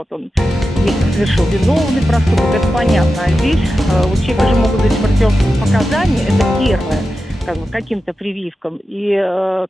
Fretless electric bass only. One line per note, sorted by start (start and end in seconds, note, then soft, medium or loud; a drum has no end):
0.37 0.56 F1 medium
0.77 0.85 F1 medium
1.00 1.38 F1 medium
1.38 1.57 A#1 medium
1.62 1.73 F2 medium
1.88 muted fretless electric bass stroke soft
2.02 2.21 D#2 medium
2.26 2.35 F2 medium
2.52 muted fretless electric bass stroke soft
2.63 2.74 F1 medium
2.77 muted fretless electric bass stroke soft
2.86 3.06 D#2 medium
3.27 3.35 D#2 loud
3.53 3.72 F1 medium
3.78 muted fretless electric bass stroke soft
3.88 3.99 D#2 medium
4.13 4.24 F1 medium
4.40 4.59 G1 medium
4.78 4.87 G1 medium
5.04 5.42 G1 medium
5.40 5.59 C2 medium
5.65 5.76 G2 medium
5.90 muted fretless electric bass stroke soft
6.04 6.24 F1 medium
6.29 6.37 G2 medium
6.54 muted fretless electric bass stroke soft
6.66 6.76 G1 medium
6.80 muted fretless electric bass stroke soft
6.92 7.11 F1 medium
7.30 7.38 F1 medium
7.55 7.64 G1 medium
7.66 7.89 B1 medium
7.92 8.14 A1 medium
8.16 8.39 G1 medium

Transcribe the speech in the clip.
вот он если совершил виновный проступок, это понятно. А здесь э, у человека же могут быть противопоказания, это первое, как бы каким-то прививкам. И э,